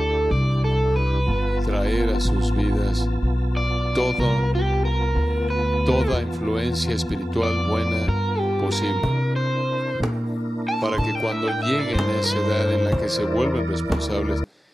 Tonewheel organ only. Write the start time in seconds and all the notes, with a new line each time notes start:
Already playing: D4 E4 G4
1.26 B3 F4 A5
5.13 B3 F4 A5
9.02 D4 E4 A#4
12.91 E4 A#4 D5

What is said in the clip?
traer a sus vidas toda, toda influencia espiritual buena posible, para que cuando lleguen a esa edad en la que se vuelven responsables